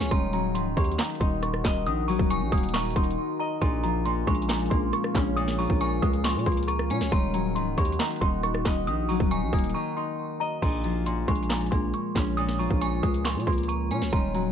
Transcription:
Already playing: A#2 F3 G#3 A#3 C#4 G#5
0.00 C#2, snare, closed hi-hat
0.11 D#1 D#3 D#4 F#4 A#4 F#5 A#5 C6, kick, closed hi-hat
0.33 F#3 A#5, closed hi-hat
0.55 C#1 D#3 C6, closed hi-hat
0.77 D#2 A#3 C6 C#6, kick, closed hi-hat
0.84 closed hi-hat
0.92 closed hi-hat
0.99 D#3 A#5, snare, clap, closed hi-hat
1.04 closed hi-hat
1.10 closed hi-hat
1.15 closed hi-hat
1.20 D#1 D#4 C6, kick, closed hi-hat
1.43 C#6, cross-stick, closed hi-hat
1.54 cross-stick
1.65 D#1 D#5, kick, snare, clap, closed hi-hat
1.86 A#1 D#3 D#6, closed hi-hat
2.08 F#3 A#5 C#6, open hi-hat
2.19 D#1, kick
2.30 D#3 G#5 C#6, closed hi-hat
2.41 A#1
2.52 D#1 A#3 D#6, kick, closed hi-hat
2.58 closed hi-hat
2.63 closed hi-hat
2.69 closed hi-hat
2.74 D#3 A#5 C#6, snare, clap, closed hi-hat
2.80 closed hi-hat
2.85 closed hi-hat
2.91 closed hi-hat
2.96 D#1 D#4 C6, kick, closed hi-hat
3.03 closed hi-hat
3.11 closed hi-hat
3.40 D#5 A#5
3.62 A#1 A#2 C#4 G#4 F5 A#5 C6, kick, closed hi-hat
3.84 F3 A#5, closed hi-hat
4.06 A#2 C6, closed hi-hat
4.27 A#1 G#3 C6 C#6, kick, closed hi-hat
4.35 closed hi-hat
4.42 closed hi-hat
4.49 A#2 A#5, snare, clap, closed hi-hat
4.55 closed hi-hat
4.60 closed hi-hat
4.66 closed hi-hat
4.70 A#1 A#3 C6, kick, closed hi-hat
4.93 C#6, cross-stick, closed hi-hat
5.04 cross-stick
5.15 A#1 C#4, kick, snare, clap, closed hi-hat
5.37 A#2 D#6, closed hi-hat
5.48 snare
5.58 F3 A#5 C#6, open hi-hat
5.70 A#1, kick
5.81 A#2 G#5 C#6, closed hi-hat
6.02 C#2 G#3 D#6, kick, closed hi-hat
6.13 closed hi-hat
6.24 A#2 C6 C#6, snare, clap, closed hi-hat
6.32 A#2, closed hi-hat
6.39 closed hi-hat
6.46 C#2 A#3 C6, kick, closed hi-hat
6.52 closed hi-hat
6.57 closed hi-hat
6.63 closed hi-hat
6.68 A#5 C#6, cross-stick, closed hi-hat
6.79 cross-stick
6.90 A#2 C#4 G#5, closed hi-hat
7.01 C#2, snare, closed hi-hat
7.12 D#1 D#3 D#4 F#4 F#5 A#5 C6, kick, closed hi-hat
7.33 F#3 A#5, closed hi-hat
7.55 C#1 D#3 C6, closed hi-hat
7.77 D#2 A#3 C6 C#6, kick, closed hi-hat
7.85 closed hi-hat
7.92 closed hi-hat
8.00 D#3 A#5, snare, clap, closed hi-hat
8.05 closed hi-hat
8.11 closed hi-hat
8.16 closed hi-hat
8.21 D#1 D#4 C6, kick, closed hi-hat
8.43 C#6, cross-stick, closed hi-hat
8.54 cross-stick
8.65 D#1 D#5, kick, snare, clap, closed hi-hat
8.87 A#1 D#3 D#6, closed hi-hat
9.09 F#3 A#5 C#6, open hi-hat
9.20 D#1, kick
9.31 D#3 G#5 C#6, closed hi-hat
9.42 A#1
9.53 D#1 A#3 D#6, kick, closed hi-hat
9.58 closed hi-hat
9.64 closed hi-hat
9.69 closed hi-hat
9.74 D#3 A#5 C#6
9.97 D#4 C6
10.40 D#5 A#5
10.62 A#1 A#2 A#5 C6, kick, closed hi-hat, crash
10.84 F3 A#5, closed hi-hat
11.06 A#2 C6, closed hi-hat
11.28 A#1 G#3 C6 C#6, kick, closed hi-hat
11.35 closed hi-hat
11.43 closed hi-hat
11.50 A#2 A#5, snare, clap, closed hi-hat
11.55 closed hi-hat
11.61 closed hi-hat
11.66 closed hi-hat
11.71 A#1 A#3 C6, kick, closed hi-hat
11.94 C#6, closed hi-hat
12.16 A#1 C#4, kick, snare, clap, closed hi-hat
12.37 A#2 D#6, closed hi-hat
12.49 snare
12.59 F3 A#5 C#6, open hi-hat
12.70 A#1, kick
12.81 A#2 G#5 C#6, closed hi-hat
13.03 C#2 G#3 D#6, kick, closed hi-hat
13.14 closed hi-hat
13.25 A#2 C6 C#6, snare, clap, closed hi-hat
13.32 A#2, closed hi-hat
13.40 closed hi-hat
13.47 C#2 A#3 C6, kick, closed hi-hat
13.53 closed hi-hat
13.58 closed hi-hat
13.63 closed hi-hat
13.68 A#5 C#6, closed hi-hat
13.91 A#2 C#4 G#5, closed hi-hat
14.02 C#2, snare, closed hi-hat
14.13 D#1 D#3 A#5 C6, kick, closed hi-hat
14.34 F#3 A#5, closed hi-hat

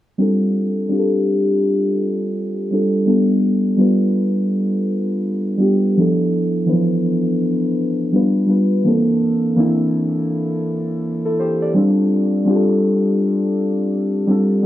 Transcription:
0.17 G3 C4 D4 F4 A4
0.88 G3 C4 D4 F4
0.92 G4
0.99 A4
2.70 G3 C4 D4 F4 A4
3.05 G3 B3 D4 F4 A4
3.77 G3 B3 D4 F4 B4
5.57 G3 B3 D4 F4 G4
5.97 F3 B3 D4 E4 A4
6.66 E3 B3 D4 E4 B4
6.72 F3
8.12 G3 B3 D4 F4 B4
8.46 G3 B3 D4 F4
8.50 B4
8.84 E3 A#3 C4 D4
8.88 A4
9.56 E3 A#3 C4 D4 E4
11.25 E4 A4
11.39 G4 C5
11.62 A4 D5
11.74 G3 C4 D4 F4 A4
12.45 G3 C4 D4 F4
12.49 G4
12.55 A4
14.27 G3 C4 D4 F4 A4
14.62 G3

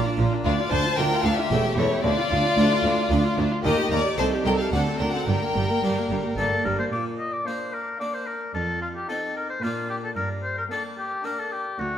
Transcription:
Already playing: A#2 A#3 D4 F4 D5 A#5
0.06 D4
0.17 A#1 A#2 F4
0.33 D4
0.44 D2 D4 F4 D5
0.59 F4
0.71 D2 D4 C5 A5
0.85 F4
0.97 D2 A3 D4 F4 A#4 G5
1.12 F4
1.24 D2 D4 A4 F5
1.37 F4 G4 E5
1.51 E1 E2 A3 C#4 G4 A4
1.65 G4
1.77 E1 E2 E4 A4 C#5
1.91 G4
2.04 D2 D4 F4 D5
2.18 F4
2.31 D2 D4
2.45 F4
2.57 D2 A3 D4 F4
2.71 F4
2.84 D2 D4
2.99 F4
3.10 D2 A3 D4 F4
3.25 F4
3.38 D2 D4
3.52 F4
3.64 D#2 A#3 D#4 G4 A#4 D#5
3.78 G4
3.91 D#2 A#4 D5 A#5
4.05 G4
4.18 C2 A3 C4 D#4 A4 C5 A5
4.32 G4
4.44 C2 A4 A#4 G5
4.59 G4 A4 F5
4.72 D2 A3 C4 D4 A4 F#5
4.87 C4
4.99 D2 D4 A#4 G5
5.13 C4 A4 F#5
5.27 G1 G2 G3 A#4 G5
5.43 A#3
5.54 G1 G2 G3
5.70 A#3
5.82 G1 G2 G3 A#3 D4
5.97 A#3
6.09 G1 G2 G3
6.24 A#3
6.37 G1 G2 G3 A#3 D4 A4
6.52 A#3
6.64 G1 G2 G3 A#4
6.79 A#3 C5
6.92 A#2 D5
7.19 D#5
7.32 D5
7.46 A#3 D4 C5 F5
7.73 A#4
8.00 A#3 D4 D5 F5
8.14 C5
8.27 A#4
8.54 F2 A4
8.82 F4
8.95 G4
9.08 C4 D#4 A4 F5
9.37 A#4
9.50 C5
9.62 A#2 A#3 D4 F4 F5
9.89 G4
10.04 A4
10.16 G2 A#4
10.43 C5
10.58 A#4
10.70 A#3 D4 A4 G5
10.98 G4
11.24 A#3 D4 A#4 G5
11.39 A4
11.52 G4
11.79 D2 F#4

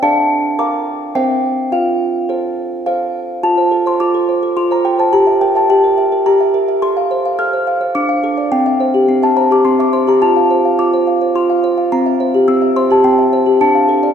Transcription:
0.02 D4 A4 D5 F5 A5
0.59 A#4 F5 A#5 D6
1.15 C4 A#4 C5 E5 G5
1.72 F4 F5
2.29 A4 C5
2.86 A4 C5 F5
3.43 F4 A5
3.58 C5
3.71 A4
3.86 C5 C6
4.00 F4 D6
4.14 A4
4.29 C5
4.43 A4
4.57 F4 C6
4.71 C5 A#5
4.85 A4 G5
4.99 C5 A5
5.13 G4 A#5
5.27 E5
5.41 A#4 G5
5.55 E5 A5
5.70 G4 G5
5.84 A#4
5.98 E5
6.12 A#4
6.26 G4 A#5
6.41 E5
6.54 A#4
6.68 E5
6.82 A4 C6
6.97 F5
7.11 C5
7.25 F5
7.39 A4 F6
7.53 C5
7.67 F5
7.81 C5
7.95 D4 D6
8.09 F5
8.24 A4
8.38 D5
8.52 C4 G5
8.66 E5
8.80 C5
8.94 G4
9.09 C4
9.23 E5 A5
9.37 C5 A#5
9.51 G4 D6
9.65 C4 C6
9.79 E5 D6
9.93 C5 C6
10.07 G4 A#5
10.22 F4 A5
10.36 F5
10.50 C5
10.65 F5
10.79 F4 D6
10.94 C5
11.07 F5
11.21 C5
11.35 F4 C6
11.50 F5
11.64 C5
11.78 F5
11.92 C4 A#5
12.06 E5
12.20 C5
12.34 G4
12.48 C4 E6
12.62 E5
12.76 C5 C6
12.91 G4 A5
13.04 C4 G5
13.19 E5
13.33 C5
13.46 G4
13.61 D4 A5
13.75 F5
13.89 A4
14.03 D5

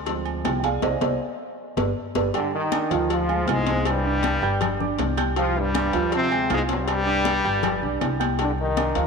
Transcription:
Already playing: D2
0.06 F3 G#3 C4, cowbell, high conga, low agogo
0.26 high conga, low agogo
0.45 C2 G4 G5, cowbell, high conga, low timbale, low agogo
0.60 G5, high conga
0.64 G#4 D5 F5 G#5, cowbell
0.82 C2 C5 D5 D#5, cowbell, high conga, high timbale
1.01 C2 C5 D5 D#5, cowbell, high conga, high timbale
1.77 G1 G4 B4 D5, cowbell, high conga, high timbale
2.15 G1 G4 B4 D5, cowbell, high conga, high timbale
2.34 D3 G3 D4 G4 G5, cowbell, low agogo
2.53 D#3 D#4, high conga
2.72 D4 D5 D6, cowbell, high conga, low timbale, low agogo
2.91 D2 F3 F4 F5, cowbell, high conga
3.10 F3 F4, cowbell, high conga, low agogo
3.29 G#3 G#4 G#5, high conga, low agogo
3.47 C2 G#2 G#3 F4 F5 F6, cowbell, high conga, low timbale, low agogo
3.66 C4 C5 C6, cowbell, high conga
3.85 G2 G3, cowbell, high conga, low agogo
4.05 D4 D5 D6, high conga
4.23 cowbell, high conga, low timbale, low agogo
4.42 G1 G4 G5 G6, high conga
4.61 cowbell, high conga, low conga, low agogo
4.80 D4 D5 D6, high conga, low conga
4.99 C2, cowbell, high conga, low timbale, low agogo
5.17 G4 G5 G6, cowbell, high conga, low agogo
5.36 F3 G3 F4 G4 G5, cowbell, low agogo
5.56 G2 G3, high conga
5.74 D4 D5 D6, cowbell, high conga, low timbale, low agogo
5.93 D2 F3 F4 F5, cowbell, high conga
6.12 C3 C4, cowbell, high conga, low agogo
6.31 G#3 G#4 G#5, high conga, low agogo
6.50 C2 G#2 G#3 F4 F5 F6, cowbell, high conga, low timbale, low agogo
6.69 G2 G3 C4 C5 C6, cowbell, high conga
6.88 cowbell, high conga, low agogo
7.06 D4 D5 D6, high conga
7.25 cowbell, high conga, low timbale, low agogo
7.44 G1 G4 G5 G6, high conga
7.63 cowbell, high conga, low conga, low agogo
7.82 B1 D4 D5 D6, high conga
8.01 C2, cowbell, high conga, low timbale, low agogo
8.20 G4 G5 G6, cowbell, high conga, low agogo
8.38 G3 D4 G4 G5, cowbell, low agogo
8.43 D3
8.58 D#3 D#4, high conga
8.77 D4 D5 D6, cowbell, high conga, low timbale, low agogo
8.95 D2 F3 F4 F5, cowbell, high conga

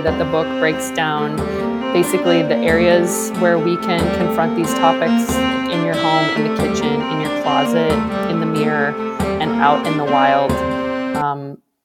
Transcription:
Already playing: C3 G4 A#4 D5
0.07 C4 C5, frame drum
0.29 frame drum
0.73 frame drum
0.95 frame drum
1.16 A3 A4, frame drum
1.31 A4
1.37 C3 G3 G4, riq, frame drum
1.60 A#3 A#4, riq
1.81 C4 C5
2.03 D4 D5, riq, frame drum
2.25 C4 C5, frame drum
2.47 A#3 A#4, frame drum
2.67 A3 A4, riq, frame drum
2.89 G3 G4, riq
3.11 A3 A4
3.34 A3 A4, riq, frame drum
3.56 A3 A4, frame drum
3.77 A3 A4, frame drum
3.98 G3 G4, riq, frame drum
4.20 A3 A4, riq
4.41 A#3 A#4
4.63 C4 C5, riq, frame drum
4.73 D5
4.80 C5
4.87 frame drum
5.06 A#3, frame drum
5.10 A#4
5.28 C4 C5, riq, frame drum
5.51 riq
5.71 D4 D5, riq
5.93 E4 E5, riq, frame drum
6.14 A#4
6.36 A3 A4, riq
6.58 C3 G3 G4, riq, frame drum
6.79 A#3 A#4, riq
7.01 C4 C5
7.23 D4 D5, riq, frame drum
7.44 C4 C5, frame drum
7.65 A#3 A#4, frame drum
7.70 A#4
7.89 A3 A4, riq, frame drum
8.10 G3 G4, riq
8.33 A3 A4
8.53 A3 A4, riq, frame drum
8.63 A#3 A4
8.69 A3 A4
8.76 frame drum
8.98 A3 A4, frame drum
9.19 G3 G4, riq, frame drum
9.40 A#3 A#4, riq
9.47 A4
9.53 A#4
9.62 C4 C5
9.84 D4 D5, riq, frame drum
10.06 C4 C5, frame drum
10.13 D5
10.19 C5
10.28 D5, frame drum
10.48 C4 C5, riq, frame drum
10.71 riq
11.14 riq, frame drum

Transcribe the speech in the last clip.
that the book breaks down basically the areas where we can confront these topics, like in your home, in the kitchen, in your closet, in the mirror, and out in the wild. Um,